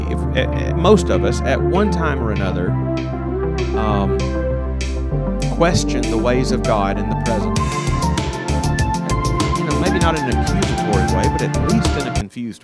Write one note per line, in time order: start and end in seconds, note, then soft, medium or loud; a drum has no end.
0.00 2.64 D2 medium
0.00 2.63 D3 medium
0.00 2.63 F3 medium
0.00 2.63 A3 medium
0.00 5.08 C4 medium
0.00 2.63 F4 medium
0.06 0.15 F3 medium
0.22 0.31 C3 medium
0.22 0.69 D4 medium
0.37 0.46 C3 medium
0.52 0.66 C3 medium
0.52 open hi-hat medium
0.68 0.77 D3 loud
0.68 0.84 E4 medium
0.83 0.92 C3 medium
0.83 1.28 F4 loud
0.98 1.07 F3 medium
1.14 1.22 C3 medium
1.14 open hi-hat medium
1.29 1.38 C3 medium
1.29 1.72 F4 loud
1.44 1.57 C3 medium
1.59 1.68 D3 loud
1.75 1.84 C3 medium
1.75 2.32 A4 loud
1.75 open hi-hat medium
1.90 1.99 F3 medium
2.05 2.14 C3 medium
2.21 2.30 C3 medium
2.36 2.49 C3 medium
2.36 open hi-hat medium
2.51 2.60 D3 loud
2.67 5.08 C2 medium
2.67 2.76 C3 medium
2.67 7.52 G3 medium
2.67 5.09 E4 medium
2.67 3.09 E4 medium
2.82 2.91 G3 medium
2.97 3.06 C3 medium
2.97 open hi-hat medium
3.12 3.21 C3 medium
3.12 3.27 F4 medium
3.28 3.41 C3 medium
3.28 3.71 G4 medium
3.43 3.52 E3 loud
3.58 3.67 C3 medium
3.58 open hi-hat medium
3.74 3.83 G3 medium
3.74 4.16 G4 loud
3.89 3.98 C3 medium
4.04 4.13 C3 medium
4.20 4.33 C3 medium
4.20 4.77 C5 loud
4.20 open hi-hat medium
4.35 4.44 E3 loud
4.50 4.59 C3 medium
4.65 4.74 G3 medium
4.81 4.90 C3 medium
4.81 open hi-hat medium
4.96 5.05 C3 medium
5.11 7.53 G1 medium
5.11 5.25 D3 medium
5.11 7.54 D3 medium
5.11 7.54 A3 medium
5.11 7.54 A#3 medium
5.11 5.54 C4 medium
5.11 7.54 G4 medium
5.27 5.36 G3 medium
5.42 5.51 D3 medium
5.42 open hi-hat medium
5.57 5.66 A3 medium
5.57 6.05 D4 loud
5.73 5.82 D3 medium
5.88 5.97 D3 medium
6.03 6.17 D3 medium
6.03 6.33 E4 loud
6.03 open hi-hat medium
6.19 6.28 G3 loud
6.34 6.43 D3 medium
6.34 6.62 D4 medium
6.49 6.58 A3 medium
6.64 6.70 D3 medium
6.64 6.71 E5 medium
6.64 open hi-hat medium
6.80 6.89 A3 medium
6.80 6.87 G5 medium
6.95 7.01 A3 medium
6.95 7.43 A5 medium
7.10 7.24 D3 medium
7.26 7.39 G3 medium
7.26 open hi-hat medium
7.41 7.54 A3 loud
7.41 8.04 C6 loud
7.56 7.68 D2 loud
7.56 7.70 C3 medium
7.56 12.21 D3 medium
7.56 12.21 F3 medium
7.56 12.21 A3 medium
7.56 9.99 C4 medium
7.56 12.21 F4 medium
7.56 kick loud
7.56 closed hi-hat loud
7.56 crash loud
7.56 cabasa medium
7.72 7.81 D3 loud
7.72 closed hi-hat soft
7.72 cabasa soft
7.87 7.98 D1 medium
7.87 7.96 C3 medium
7.87 closed hi-hat soft
8.02 8.14 D2 medium
8.02 8.11 F3 medium
8.02 8.19 A#5 loud
8.02 closed hi-hat soft
8.02 cabasa medium
8.18 8.29 D2 loud
8.18 8.27 C3 medium
8.18 8.63 A5 medium
8.18 kick loud
8.18 snare loud
8.18 closed hi-hat loud
8.18 cabasa soft
8.33 8.42 C3 medium
8.33 closed hi-hat soft
8.33 cabasa soft
8.48 8.60 D2 loud
8.48 8.62 C3 medium
8.48 open hi-hat medium
8.64 8.75 D1 medium
8.64 8.72 D3 loud
8.64 8.78 A5 medium
8.64 closed hi-hat soft
8.64 cabasa medium
8.79 8.90 A1 loud
8.79 8.88 C3 medium
8.79 8.93 A5 medium
8.79 kick loud
8.79 closed hi-hat loud
8.79 cabasa soft
8.94 9.03 F3 medium
8.94 closed hi-hat soft
8.94 cabasa soft
9.09 9.21 A1 medium
9.09 9.18 C3 medium
9.09 9.24 C6 medium
9.09 closed hi-hat medium
9.25 9.36 A1 medium
9.25 9.34 C3 medium
9.25 9.82 C6 loud
9.25 closed hi-hat soft
9.25 cabasa medium
9.40 9.51 D2 loud
9.40 9.53 C3 medium
9.40 kick loud
9.40 snare loud
9.40 closed hi-hat loud
9.40 cabasa soft
9.55 9.64 D3 loud
9.55 closed hi-hat soft
9.55 cabasa soft
9.71 9.82 D2 loud
9.71 9.80 C3 medium
9.71 open hi-hat medium
9.86 9.97 D2 medium
9.86 9.95 F3 medium
9.86 10.30 A5 loud
9.86 closed hi-hat soft
9.86 cabasa medium
10.01 10.13 D2 loud
10.01 10.10 C3 medium
10.01 12.21 D4 medium
10.01 kick loud
10.01 closed hi-hat loud
10.01 cabasa soft
10.17 10.26 C3 medium
10.17 closed hi-hat soft
10.17 cabasa soft
10.30 10.43 D2 loud
10.30 10.45 C3 medium
10.30 10.49 G5 loud
10.30 closed hi-hat soft
10.47 10.59 A1 medium
10.47 10.56 D3 loud
10.47 10.62 F5 medium
10.47 closed hi-hat soft
10.47 cabasa medium
10.62 10.74 D2 loud
10.62 10.72 C3 medium
10.62 11.10 G5 loud
10.62 kick loud
10.62 snare loud
10.62 closed hi-hat loud
10.62 cabasa soft
10.78 10.87 F3 medium
10.78 closed hi-hat soft
10.78 cabasa soft
10.93 11.04 D2 loud
10.93 11.02 C3 medium
10.93 open hi-hat medium
11.08 11.20 D2 medium
11.08 11.17 C3 medium
11.08 11.54 A5 loud
11.08 closed hi-hat soft
11.08 cabasa medium
11.24 11.35 D2 loud
11.24 11.37 C3 medium
11.24 kick loud
11.24 closed hi-hat medium
11.24 cabasa soft
11.39 11.48 D3 loud
11.39 closed hi-hat soft
11.39 cabasa soft
11.54 11.66 D1 medium
11.54 11.63 C3 medium
11.54 11.71 D5 medium
11.54 closed hi-hat medium
11.70 11.81 D2 medium
11.70 11.79 F3 medium
11.70 12.21 F5 loud
11.70 closed hi-hat soft
11.70 cabasa medium
11.85 11.96 D1 loud
11.85 11.94 C3 medium
11.85 kick loud
11.85 snare loud
11.85 closed hi-hat loud
11.85 cabasa soft
12.00 12.09 C3 medium
12.00 closed hi-hat soft
12.00 cabasa soft
12.15 12.21 D1 medium
12.15 12.21 C3 medium
12.15 open hi-hat medium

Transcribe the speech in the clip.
if uh, most of us, at one time or another, um, question the ways of God in the present. Uh, you know, maybe not in an accusatory way, but at least in a confused